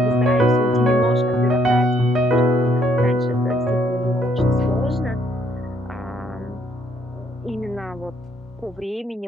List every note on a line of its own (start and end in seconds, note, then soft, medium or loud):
0.00 0.38 E4 soft
0.00 0.37 F#4 soft
0.00 0.25 D#5 medium
0.11 0.39 B2 soft
0.26 0.41 C#5 medium
0.40 0.71 B2 medium
0.40 2.29 D#4 soft
0.40 2.28 F#4 soft
0.40 0.87 B4 medium
0.73 1.01 B2 medium
0.86 1.46 C#5 medium
1.03 1.32 B2 soft
1.33 1.65 B2 medium
1.50 1.67 D#5 medium
1.65 1.98 B2 soft
1.65 2.11 F#5 medium
1.99 2.30 B2 soft
2.15 2.32 D#5 medium
2.31 2.64 B2 soft
2.31 4.35 E4 soft
2.31 4.35 G#4 soft
2.31 2.77 B4 medium
2.66 2.98 B2 soft
2.82 2.99 C#5 medium
2.98 3.32 B2 soft
2.98 3.29 B4 medium
3.34 3.66 B2 soft
3.50 3.68 D#5 soft
3.67 4.02 B2 soft
3.67 4.21 C#5 soft
4.03 4.38 B2 soft
4.22 4.37 B4 soft
4.38 8.20 B1 soft
4.38 8.21 F#2 soft
4.38 8.21 F#3 soft
4.38 8.21 B3 soft
4.38 8.21 D#4 soft
4.38 8.22 F#4 soft
4.38 8.21 B4 soft